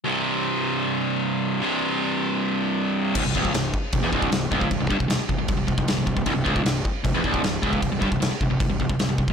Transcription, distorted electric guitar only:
X:1
M:4/4
L:1/16
Q:1/4=154
K:none
V:1 name="Distorted electric guitar" clef=bass
[C,,G,,C,]16 | [C,,G,,C,]16 | C,, C,, _D,,2 C,,2 z2 C,, E,, C,,2 C,,2 D,,2 | C,, C,, G,, C,, C,, z C,, C,, C,, C,, C,, C,, C,, C,, C,, C,, |
C,, C,, _D,,2 C,,2 z2 C,, E,, C,,2 C,,2 D,,2 | C,, C,, G,, C,, C,, z C,, C,, C,, C,, C,, C,, C,, C,, C,, z |]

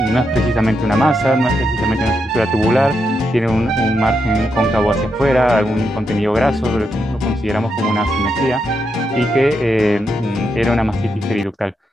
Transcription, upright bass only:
X:1
M:4/4
L:1/8
Q:"Swing" 1/4=210
K:Fphr
V:1 name="Upright bass" clef=bass
E,,2 C,,2 B,,,2 A,,,2 | B,,,2 C,,2 D,,2 E,,2 | F,,2 A,,2 =A,,2 C, z | [K:Fm] F,,,4 C,,4 |
F,,,4 B,,,4 | G,,,4 =D,,4 | C,,4 G,,4 | E,,4 B,,,4 |
B,,,4 A,,,2 B,,,2 | C,,4 G,,4 |]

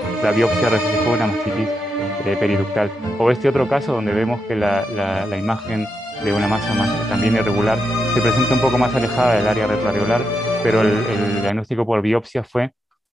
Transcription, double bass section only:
X:1
M:6/8
L:1/8
Q:3/8=42
K:Fmix
V:1 name="Double bass section" clef=bass
F,, F,, F,, G,, G,, G,, | F,, F,, F,, F,, F,, F,, | B,,,6- | B,,,6 |]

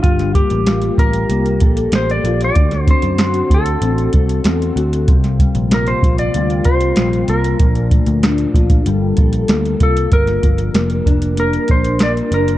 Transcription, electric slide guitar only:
X:1
M:4/4
L:1/16
Q:1/4=95
K:Gm
V:1 name="Electric slide guitar"
F2 G4 B4 z2 c d2 d- | d2 c4 A4 z6 | z4 B c2 d3 c4 B2- | B2 z12 A2 |
B8 B2 c2 d2 B2 |]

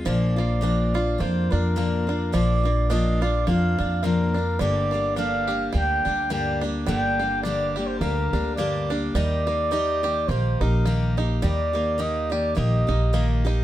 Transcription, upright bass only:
X:1
M:4/4
L:1/8
Q:"Swing" 1/4=106
K:Bb
V:1 name="Upright bass" clef=bass
B,,,4 F,, F,,3 | B,,,4 F,, F,,3 | G,,,4 D,, D,,3 | G,,,4 D,, D,,3 |
E,,4 B,,, B,,,3 | E,,4 B,,, B,,,3 |]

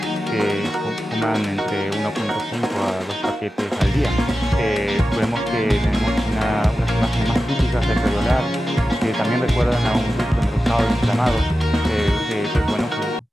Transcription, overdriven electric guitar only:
X:1
M:4/4
L:1/16
Q:"Swing 16ths" 1/4=127
K:Bbm
V:1 name="Overdriven electric guitar"
E z B2 G4 z E z G z G B z | D z d2 E z4 z E G z4 | B, z F2 D4 z B, z D z D F z | A, z A2 B, z4 z B, D B, B, z E |
B, z F2 D4 z B, z D z D F z | A, z A2 B, z4 z B, D B, B, z E | E z B2 G4 z E z G z G B z |]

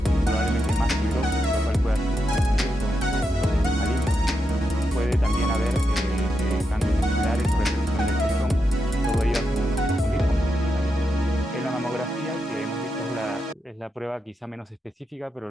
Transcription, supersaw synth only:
X:1
M:4/4
L:1/16
Q:"Swing 16ths" 1/4=142
K:C#dor
V:1 name="Supersaw synth"
[CEAdg]2 [CEAdc']2 [CEAdc']2 [CA]2 [CEAdg]2 [CEAdf] [CEAdg] [CEAda]2 [CEAdc'] z | [CFBeg]2 [CFBeb]2 [CFBeb]2 [FBeg]2 [CFBeg]2 [CFBeg]2 [CFBea] [CFBea] [CFBe]2 | [CEAdg]2 [CEAdc']2 [CEAdc']2 [CE]2 [CEAdg]2 [CEAdf] [CEAdg] [CEAda]2 [CFBdc'] z | [CFBdg]2 [CFBdc']2 [CFBdc']2 [CFBdg]2 [CFBdg]2 [CFBdf] [CFBdg] [CFBdb]2 [CEAdc'] z |
[CEAdg]2 [CEAdc']2 [CEAdc']2 [CEAdg]2 [CEAdg]2 [CEAdf] [CEAdg] [CEAda]2 [CEAdc'] z | [CFBeg]2 [CFBeb]2 [CFBeb]2 [FBe]2 [CFBeg]2 [CFBeg]2 [CFBea] [CFBea] [CFBeb]2 | [CEAdg]16- | [CEAdg]16 |]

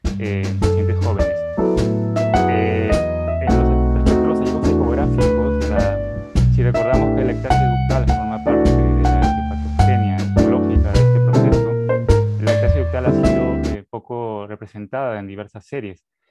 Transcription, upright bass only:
X:1
M:4/4
L:1/8
Q:"Swing" 1/4=105
K:G
V:1 name="Upright bass" clef=bass
G,,2 F,,2 E,, z A,,2 | F,,2 E,,2 B,,,2 ^D,,2 | (3E,, D,, B,,, D,,2 G,,, z B,,, z | A,,,2 C,,2 D,,2 B,,,2 |
D,,2 G,,2 F,,2 B,,2 | _B,,2 _A,,2 E,,2 D,,2 |]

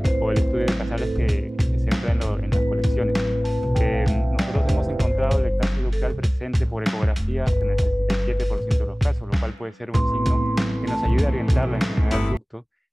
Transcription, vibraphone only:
X:1
M:4/4
L:1/16
Q:"Swing 16ths" 1/4=97
K:Am
V:1 name="Vibraphone"
c4 z2 A z8 z | B8- B z6 z | c4 z2 A z8 z | B8- B z6 z |
c'4 z2 a z8 z |]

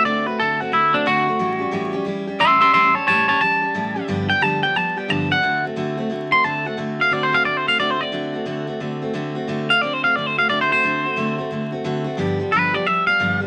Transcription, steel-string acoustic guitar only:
X:1
M:4/4
L:1/8
Q:"Swing" 1/4=178
K:Dmix
V:1 name="Steel-string acoustic guitar"
[D,A,CF] [A,CF] [D,A,CF] [A,CF] [D,A,CF] [A,CF] [D,A,CF] [A,CF] | [A,,E,G,^CG] [G,CG] [A,,E,G,CG] [G,CG] [E,G,CG] [G,CG] [A,,E,G,CG] [G,CG] | [A,,E,G,^CG] [G,CG] [A,,E,G,CG] [G,CG] [E,G,CG] [G,CG] [A,,E,G,CG] [G,CG] | [G,,D,=F,G,B,G] [F,G,G] [G,,D,F,G,B,G] [F,G,B,G] [F,G,B,G] [F,G,B,G] [G,,D,F,G,B,G] [F,G,B,G] |
[D,A,CF] [A,CF] [D,A,CF] [A,CF] [D,A,CF] [A,CF] [D,A,CF] [A,CF] | [D,A,CF] [A,CF] [D,A,CF] [A,CF] [D,A,CF] [A,CF] [D,A,CF] [A,CF] | [D,A,CF] [A,CF] [D,A,CF] [A,CF] [D,A,CF] [A,CF] [D,A,CF] [A,CF] | [D,A,CF] [A,CF] [D,A,CF] [A,CF] [D,A,CF] [A,CF] [D,A,CF] [A,CF] |
[D,A,CF] [A,CF] [D,A,CF] [A,CF] [D,A,CF] [A,CF] [D,A,CF] [A,CF] | [G,,D,=F,G,B,G] [F,G,B,G] [G,,D,F,G,B,G] [F,G,B,G] [F,G,B,G] [F,G,B,G] [G,,D,F,G,B,G] [F,G,B,G] |]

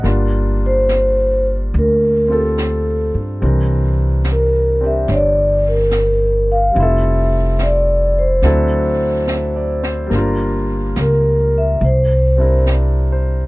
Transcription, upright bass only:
X:1
M:4/4
L:1/8
Q:"Swing" 1/4=71
K:Gdor
V:1 name="Upright bass" clef=bass
G,,,4 D,,3 G,, | C,,4 G,,,4 | F,,,4 D,,4 | G,,,2 _D,,2 C,,4 |]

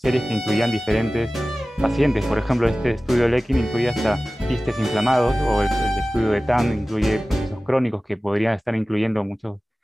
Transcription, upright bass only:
X:1
M:4/4
L:1/8
Q:"Swing" 1/4=138
K:G
V:1 name="Upright bass" clef=bass
G,,,4 D,,4 | A,,,4 E,,,4 | D,,4 A,,,4 | G,,,4 D,,4 |
G,,, G,,, z6 |]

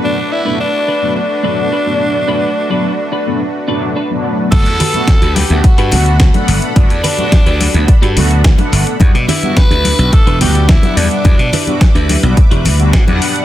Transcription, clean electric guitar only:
X:1
M:4/4
L:1/16
Q:1/4=107
K:G
V:1 name="Clean electric guitar"
[DAB]2 z [DAB] z2 [DAB]2 z2 [DAB] z [DAB] z3 | [DAB]2 z [DAB] z2 [DAB]2 z2 [DAB] z [DAB] z3 | z2 [FGAB]2 z [FGAB]2 z2 [FGAB]2 z4 z | z2 [FGAB]2 z [FGAB]2 z2 [FGAB]2 z4 z |
z2 [DEGB]2 z [DEGB]2 z2 [DEGB]2 z4 z | z2 [DEGB]2 z [DEGB]2 z2 [DEGB]2 z4 z |]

